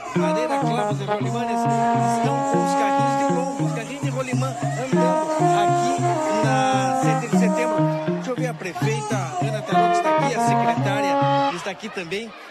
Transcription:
0.16 clean electric guitar F3, trombone D#4
0.49 trombone C#4
0.62 clean electric guitar D#3, trombone A#3
0.78 trombone G#3
0.91 clean electric guitar C#3
1.08 trombone G#3
1.20 clean electric guitar C3, trombone A#3
1.65 clean electric guitar C#3
1.94 clean electric guitar C3
2.24 clean electric guitar C#3, trombone C#4
2.54 clean electric guitar F3
2.99 clean electric guitar C#3
3.29 clean electric guitar F3
3.59 clean electric guitar D#3
4.03 clean electric guitar C#3
4.33 clean electric guitar C3
4.62 clean electric guitar C#3
4.93 clean electric guitar F3, trombone D#4
5.26 trombone D#4
5.39 clean electric guitar D#3, trombone F4
5.68 clean electric guitar C#3
5.98 clean electric guitar C3, trombone F4
6.15 trombone D#4
6.43 clean electric guitar C#3, trombone C4
6.73 clean electric guitar C3
7.03 clean electric guitar D#3, trombone C4
7.33 clean electric guitar F#3, trombone D#4
7.78 clean electric guitar D#3
8.08 clean electric guitar F3
8.38 clean electric guitar D#3
8.82 clean electric guitar C#3
9.11 clean electric guitar C3
9.41 clean electric guitar C#3
9.72 clean electric guitar F3, trombone F4
10.04 trombone D#4
10.18 clean electric guitar D#3, trombone C#4
10.36 trombone A#3
10.47 clean electric guitar C#3
10.65 trombone A#3
10.77 clean electric guitar C3
10.81 trombone C#4
11.21 clean electric guitar C#3

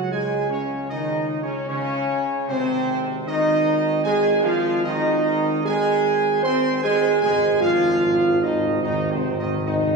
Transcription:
Already playing: tuba C#2, trumpet section F#5
0.11 trombone section G#3, french horn section G#4, trumpet section G#5
0.50 trombone section C#3, french horn section C#4, trumpet section C#5
0.89 trombone section D#3, french horn section D#4, trumpet section D#5
1.42 trombone section C#3, french horn section C#4, trumpet section C#5
1.68 trombone section C#3, french horn section C#4, trumpet section C#5
2.47 tuba G#1, trombone section C3, french horn section C4, trumpet section C5
3.26 trombone section D#3, french horn section D#4, trumpet section D#5
4.04 trombone section G#3, french horn section G#4, trumpet section G#5
4.44 trombone section F3, french horn section F4, trumpet section F5
4.84 trombone section D#3, french horn section D#4, trumpet section D#5
5.65 trombone section G#3, french horn section G#4, trumpet section G#5
6.43 trombone section C4, french horn section C5, trumpet section C6
6.83 trombone section G#3, french horn section G#4, trumpet section G#5
7.22 tuba G#1, timpani G#2, trombone section G#3, french horn section G#4, trumpet section G#5
7.30 timpani G#2
7.38 timpani G#2
7.46 timpani G#2
7.53 timpani G#2
7.60 timpani G#2, trombone section F3, french horn section F4, trumpet section F5
7.68 timpani G#2
7.82 timpani G#2
7.90 timpani G#2
7.97 timpani G#2
8.05 timpani G#2
8.12 timpani G#2
8.28 timpani G#2
8.35 timpani G#2
8.42 timpani G#2, trombone section D#3, french horn section D#4, trumpet section D#5
8.50 timpani G#2
8.58 timpani G#2
8.65 timpani G#2
8.73 timpani G#2
8.81 timpani G#2, trombone section D#3, french horn section D#4, trumpet section D#5
8.90 timpani G#2
8.98 timpani G#2
9.05 timpani G#2
9.10 timpani G#2, trombone section C3, french horn section C4, trumpet section C5
9.21 timpani G#2
9.29 timpani G#2
9.36 timpani G#2, trombone section D#3, trumpet section D#5
9.40 timpani G#2, french horn section D#4
9.51 timpani G#2
9.59 timpani G#2
9.66 timpani G#2, trombone section D#3, french horn section D#4, trumpet section D#5
9.75 timpani G#2
9.90 timpani G#2

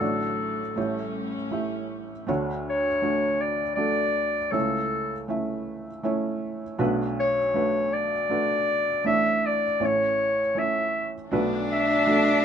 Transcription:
Already playing: clarinet A4
0.00 felt piano A1 A2 A3 D4 F#4 D5, string section A2 D3 F#3
0.76 felt piano A1 A2 A3 E4 G4 C#5, string section G3 C#4
1.51 felt piano A3 E4 G4 E5
2.27 felt piano D2 D3 A3 D4 F#4 C#5
2.69 clarinet C#5
3.02 felt piano A3 D4 F#4 C#5
3.41 clarinet D5
3.75 felt piano A3 D4 F#4 A4, clarinet D5
4.52 felt piano C#2 C#3 A3 C#4 E4 C#5, clarinet A4
5.28 felt piano A3 C#4 E4 E5
6.03 felt piano A3 C#4 E4 C#5
6.78 felt piano B1 B2 A3 D4 F#4 B4
7.19 clarinet C#5
7.54 felt piano A3 D4 F#4 B4
7.93 clarinet D5
8.29 felt piano A3 D4 F#4 B4
9.05 felt piano A1 A2 A3 D4 E4 D5, clarinet E5
9.46 clarinet D5
9.80 felt piano A1 A2 A3 C#4 E4 C#5
9.85 clarinet C#5
10.55 felt piano A3 C#4 E4 C#5, clarinet E5
11.29 felt piano B1 B2 A3 D4 F#4 B4, string section B2 A3 D4, cello D4
11.72 clarinet E5
12.07 felt piano A3 D4 F#4 A4

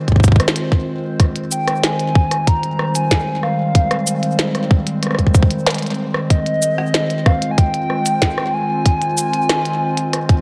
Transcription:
Already playing: ambient pad D#3 G#3 C4 F4 C5
0.08 kick, closed hi-hat
0.12 kick
0.16 kick
0.20 kick
0.24 kick, cabasa
0.28 kick
0.32 kick
0.36 kick
0.40 cross-stick, closed hi-hat
0.48 snare
0.56 closed hi-hat
0.72 kick
1.20 kick, cross-stick, closed hi-hat
1.36 closed hi-hat
1.52 soft synth lead G5, cabasa
1.68 cross-stick, closed hi-hat
1.84 soft synth lead G#5, snare, closed hi-hat
1.92 ambient pad G3
1.99 closed hi-hat
2.15 kick
2.31 cross-stick, closed hi-hat
2.47 soft synth lead A#5, kick, closed hi-hat
2.63 closed hi-hat
2.79 cross-stick
2.95 soft synth lead G#5, closed hi-hat, cabasa
3.11 kick, snare, closed hi-hat
3.43 soft synth lead F5, cross-stick
3.75 kick, closed hi-hat
3.91 cross-stick, closed hi-hat
4.07 cabasa
4.23 closed hi-hat
4.39 snare, closed hi-hat
4.55 cross-stick, closed hi-hat
4.71 kick
4.87 closed hi-hat
5.03 cross-stick, closed hi-hat
5.07 cross-stick
5.11 cross-stick
5.15 kick, cross-stick
5.19 closed hi-hat
5.27 kick
5.35 kick, cabasa
5.43 kick
5.51 closed hi-hat
5.67 cross-stick, snare, closed hi-hat
5.70 closed hi-hat
5.74 closed hi-hat
5.78 closed hi-hat
5.82 closed hi-hat
5.86 closed hi-hat
5.90 closed hi-hat
5.94 closed hi-hat
6.14 cross-stick
6.30 soft synth lead D#5, kick, closed hi-hat
6.46 closed hi-hat
6.62 cabasa
6.73 ambient pad F4
6.78 cross-stick
6.94 snare, closed hi-hat
7.10 closed hi-hat
7.26 soft synth lead F5, kick, cross-stick
7.42 closed hi-hat
7.51 soft synth lead G#5
7.58 soft synth lead G5, kick, closed hi-hat
7.74 closed hi-hat
7.90 cross-stick
8.06 closed hi-hat, cabasa
8.22 kick, snare, closed hi-hat
8.38 cross-stick
8.54 soft synth lead G#5
8.86 kick, closed hi-hat
9.02 closed hi-hat
9.18 cabasa
9.33 closed hi-hat
9.49 cross-stick, snare, closed hi-hat
9.65 closed hi-hat
9.97 closed hi-hat
10.13 cross-stick, closed hi-hat
10.29 kick, closed hi-hat

